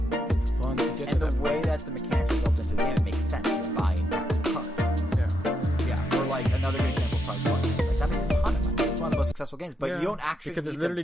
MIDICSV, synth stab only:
0, 0, Header, 1, 2, 480
1, 0, Start_track
1, 0, Key_signature, -2, "major"
1, 0, Tempo, 666667
1, 1770, Time_signature, 4, 2, 24, 8
1, 6708, End_track
2, 0, Start_track
2, 0, Title_t, "Synth stab"
2, 0, Program_c, 0, 62
2, 83, Note_on_c, 0, 58, 87
2, 87, Note_on_c, 0, 62, 82
2, 91, Note_on_c, 0, 65, 82
2, 96, Note_on_c, 0, 70, 98
2, 188, Note_off_c, 0, 58, 0
2, 190, Note_off_c, 0, 62, 0
2, 192, Note_off_c, 0, 65, 0
2, 195, Note_off_c, 0, 70, 0
2, 562, Note_on_c, 0, 58, 96
2, 566, Note_on_c, 0, 62, 87
2, 570, Note_on_c, 0, 65, 85
2, 575, Note_on_c, 0, 70, 101
2, 668, Note_off_c, 0, 58, 0
2, 670, Note_off_c, 0, 62, 0
2, 672, Note_off_c, 0, 65, 0
2, 674, Note_off_c, 0, 70, 0
2, 1042, Note_on_c, 0, 58, 96
2, 1047, Note_on_c, 0, 62, 85
2, 1051, Note_on_c, 0, 65, 85
2, 1056, Note_on_c, 0, 70, 101
2, 1148, Note_off_c, 0, 58, 0
2, 1150, Note_off_c, 0, 62, 0
2, 1152, Note_off_c, 0, 65, 0
2, 1155, Note_off_c, 0, 70, 0
2, 1520, Note_on_c, 0, 58, 89
2, 1525, Note_on_c, 0, 62, 81
2, 1530, Note_on_c, 0, 65, 85
2, 1533, Note_on_c, 0, 70, 101
2, 1627, Note_off_c, 0, 58, 0
2, 1630, Note_off_c, 0, 62, 0
2, 1632, Note_off_c, 0, 65, 0
2, 1634, Note_off_c, 0, 70, 0
2, 2002, Note_on_c, 0, 58, 91
2, 2006, Note_on_c, 0, 62, 78
2, 2009, Note_on_c, 0, 63, 84
2, 2013, Note_on_c, 0, 67, 97
2, 2108, Note_off_c, 0, 58, 0
2, 2110, Note_off_c, 0, 62, 0
2, 2111, Note_off_c, 0, 63, 0
2, 2113, Note_off_c, 0, 67, 0
2, 2482, Note_on_c, 0, 58, 93
2, 2486, Note_on_c, 0, 62, 90
2, 2491, Note_on_c, 0, 63, 82
2, 2495, Note_on_c, 0, 67, 108
2, 2588, Note_off_c, 0, 58, 0
2, 2590, Note_off_c, 0, 62, 0
2, 2592, Note_off_c, 0, 63, 0
2, 2594, Note_off_c, 0, 67, 0
2, 2962, Note_on_c, 0, 58, 92
2, 2966, Note_on_c, 0, 62, 86
2, 2970, Note_on_c, 0, 63, 82
2, 2974, Note_on_c, 0, 69, 104
2, 3068, Note_off_c, 0, 58, 0
2, 3070, Note_off_c, 0, 62, 0
2, 3072, Note_off_c, 0, 63, 0
2, 3074, Note_off_c, 0, 69, 0
2, 3441, Note_on_c, 0, 58, 90
2, 3446, Note_on_c, 0, 62, 84
2, 3450, Note_on_c, 0, 63, 83
2, 3454, Note_on_c, 0, 65, 101
2, 3547, Note_off_c, 0, 58, 0
2, 3550, Note_off_c, 0, 62, 0
2, 3552, Note_off_c, 0, 63, 0
2, 3554, Note_off_c, 0, 65, 0
2, 3922, Note_on_c, 0, 57, 90
2, 3926, Note_on_c, 0, 60, 82
2, 3931, Note_on_c, 0, 62, 85
2, 3934, Note_on_c, 0, 65, 102
2, 4028, Note_off_c, 0, 57, 0
2, 4030, Note_off_c, 0, 60, 0
2, 4032, Note_off_c, 0, 62, 0
2, 4034, Note_off_c, 0, 65, 0
2, 4402, Note_on_c, 0, 57, 98
2, 4406, Note_on_c, 0, 60, 85
2, 4410, Note_on_c, 0, 62, 86
2, 4415, Note_on_c, 0, 65, 104
2, 4508, Note_off_c, 0, 57, 0
2, 4510, Note_off_c, 0, 60, 0
2, 4512, Note_off_c, 0, 62, 0
2, 4514, Note_off_c, 0, 65, 0
2, 4883, Note_on_c, 0, 57, 95
2, 4887, Note_on_c, 0, 60, 85
2, 4892, Note_on_c, 0, 62, 88
2, 4895, Note_on_c, 0, 65, 101
2, 4988, Note_off_c, 0, 57, 0
2, 4990, Note_off_c, 0, 60, 0
2, 4993, Note_off_c, 0, 62, 0
2, 4994, Note_off_c, 0, 65, 0
2, 5364, Note_on_c, 0, 57, 86
2, 5368, Note_on_c, 0, 60, 80
2, 5372, Note_on_c, 0, 62, 82
2, 5377, Note_on_c, 0, 65, 99
2, 5469, Note_off_c, 0, 57, 0
2, 5471, Note_off_c, 0, 60, 0
2, 5473, Note_off_c, 0, 62, 0
2, 5475, Note_off_c, 0, 65, 0
2, 5844, Note_on_c, 0, 55, 75
2, 5848, Note_on_c, 0, 58, 67
2, 5852, Note_on_c, 0, 62, 71
2, 5856, Note_on_c, 0, 65, 84
2, 5949, Note_off_c, 0, 55, 0
2, 5951, Note_off_c, 0, 58, 0
2, 5953, Note_off_c, 0, 62, 0
2, 5955, Note_off_c, 0, 65, 0
2, 6323, Note_on_c, 0, 55, 78
2, 6327, Note_on_c, 0, 58, 73
2, 6332, Note_on_c, 0, 62, 72
2, 6336, Note_on_c, 0, 65, 93
2, 6428, Note_off_c, 0, 55, 0
2, 6430, Note_off_c, 0, 58, 0
2, 6433, Note_off_c, 0, 62, 0
2, 6435, Note_off_c, 0, 65, 0
2, 6708, End_track
0, 0, End_of_file